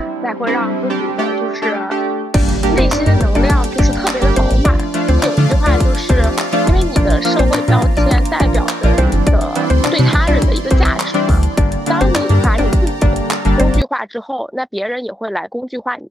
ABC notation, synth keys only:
X:1
M:4/4
L:1/16
Q:1/4=104
K:Gdor
V:1 name="Synth keys"
[CDE]2 z [CDE]2 z [CDG]2 [A,DG]2 z [A,DG] z [A,DG]2 z | [G,B,DG] z [G,B,DG]2 z [G,B,DG] z [G,B,DA]2 z [G,B,DG]2 z [G,B,DG]2 z | [F,A,DF] z [F,A,DF]2 z [F,A,DF] z [F,A,DF]2 z [F,A,DG]2 z [F,A,DF]2 z | [F,B,DF] z [F,B,DF]2 z [F,B,DF] z [F,B,DF]2 z [F,B,DF]2 z [F,B,DF] [E,G,CD]2- |
[E,G,CD] z [E,G,CD]2 z [E,G,CD] z [E,G,CE]2 z [E,G,CE]2 z [E,G,CD]2 z | [D,G,B,D] z [D,G,B,D]2 z [D,G,B,D] z [D,G,B,D]2 z [D,G,B,D]2 z [D,G,B,D]2 z |]